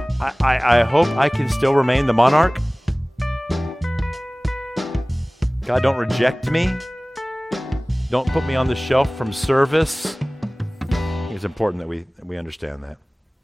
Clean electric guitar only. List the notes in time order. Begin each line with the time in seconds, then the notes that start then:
1.02 E3 A3 C4 G4
2.25 E3 A3 C4 G4
3.50 E3 B3 D4 G4
4.76 E3 B3 D4 G4
6.08 D#3 A3 C4 F#4
7.51 D#3 A3 C4 F#4
8.25 B3
8.29 D4 G4
10.89 B3
10.93 D4 G4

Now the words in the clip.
I, I, I hope I can still remain the monarch. God, don't reject me. Don't put me on the shelf from service. I think it's important that we, that we understand that.